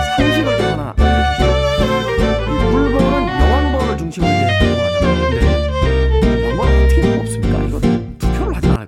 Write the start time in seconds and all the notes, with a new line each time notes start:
Already playing: D5 F#5
0.17 A1 D3 A3 C4 F#4 A4 C5 D#5
0.43 A#4 D5
0.58 D3 A3 C4 F#4 A4 D5 F#5
0.97 D2 D3 A3 C4 F#4 A4 D5
1.02 F#5
1.38 C2 D3 A3 C4 F#4 A4 D5
1.78 A#1 D3 A3 C4 F#4 A4
1.83 C5
2.05 G4 A#4
2.17 A1 D3 A3 C4 F#4 A4
2.23 D5
2.39 G4 B4
2.45 A4 C5
2.58 G1 D3 F3 A#3 D4 F4 G4 A4
2.85 G4 A#4
2.99 D3 F3 A#3 D4 F4 G4
3.26 D4 F#4
3.39 D2 D3 A3 C4 F#4 A4
3.80 D3 A3 C4 F#4 A4
4.20 G2 D3 F3 A#3 D4 G4 F5
4.49 D#5
4.60 F2 D3 F3 A#3 D4 G4
4.65 D5
5.00 D#2 D3 F3 A#3 D4 G4
5.06 C5
5.32 A#4
5.41 D2 D3 F3 A#3 D4 G4
5.46 D5
5.71 C5
5.82 C2 C3 G3 A#3 D#4 G4 A#4
6.11 A4
6.21 A#1 C3 G3 A#3 D#4 G4 A#4
6.50 C5
6.62 C2 C3 G3 A#3 D#4 G4
6.66 A#4
7.03 A1 C3 G3 A#3 D#4 G4
7.43 G1 D3 F3 A#3 D4 G4
7.82 A1 D3 F3 A#3 D4 G4
8.08 muted upright bass stroke
8.22 A#1 D3 F3 A#3 D4 G4
8.63 C2 D3 F3 A#3 D4 G4